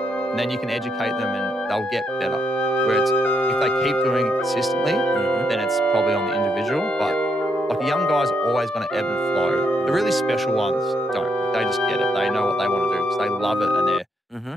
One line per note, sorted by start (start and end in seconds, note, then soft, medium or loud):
0.00 0.79 G2 medium
0.00 0.76 C4 medium
0.00 0.78 G4 medium
0.00 0.76 C5 medium
0.00 0.82 D#6 medium
0.78 1.71 G2 medium
0.78 1.71 B3 medium
0.78 1.25 D5 medium
0.78 1.66 G5 loud
0.78 1.73 D6 medium
1.23 1.65 C5 medium
1.65 2.07 B4 medium
1.65 2.08 G#5 medium
2.06 4.36 C3 medium
2.06 3.28 G4 medium
2.06 4.37 G4 medium
2.06 3.27 G5 loud
2.06 4.43 D#6 medium
3.25 4.42 C5 medium
3.25 4.01 F5 loud
4.02 4.41 D#5 loud
4.40 5.57 C3 medium
4.40 5.52 F4 medium
4.40 5.56 B4 medium
4.40 5.17 G5 loud
4.40 5.55 B5 medium
5.16 5.54 F5 loud
5.54 6.69 D3 medium
5.54 6.69 F4 medium
5.54 6.52 D5 medium
5.54 6.34 F5 loud
5.54 6.67 B5 medium
6.32 6.71 G5 loud
6.68 7.82 D#3 medium
6.68 7.79 G4 medium
6.68 7.05 C5 medium
6.68 7.53 F5 loud
6.68 7.78 C6 medium
7.06 7.44 A#4 medium
7.42 7.81 G#4 medium
7.79 8.64 D3 medium
7.79 8.62 G4 medium
7.79 8.64 G4 medium
7.79 8.49 D#5 loud
7.79 8.35 C6 medium
8.37 8.71 D6 medium
8.54 8.92 D5 loud
8.90 11.04 C3 medium
8.90 10.02 F4 medium
8.90 9.96 G4 medium
8.90 9.66 F5 loud
8.90 9.96 D#6 medium
9.64 9.99 D#5 medium
10.00 10.36 D#4 medium
10.00 11.06 G4 medium
10.00 10.34 C5 medium
10.00 11.10 D#6 medium
10.37 10.75 G4 medium
10.73 11.11 A#4 medium
11.08 13.35 B2 medium
11.08 12.27 G4 medium
11.08 12.31 B4 medium
11.08 12.31 G5 loud
11.08 12.29 D6 medium
12.29 13.36 G4 medium
12.29 13.38 G4 medium
12.29 13.38 D6 loud
12.29 13.37 D6 medium
13.38 13.99 C3 medium
13.38 13.77 D#4 medium
13.38 13.99 G4 medium
13.38 13.99 D#6 loud
13.38 13.99 D#6 medium
13.76 13.99 F4 medium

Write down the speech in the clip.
And then you can educate them and they'll get better. Where it's if they keep doing it consistently, mm-hmm. then it's probably on the individual. But like a young guy's always going to ebb and flow. The Mm. really special ones don't. Like they just get it. They know what they want to do because they love it and they're Mm-hmm.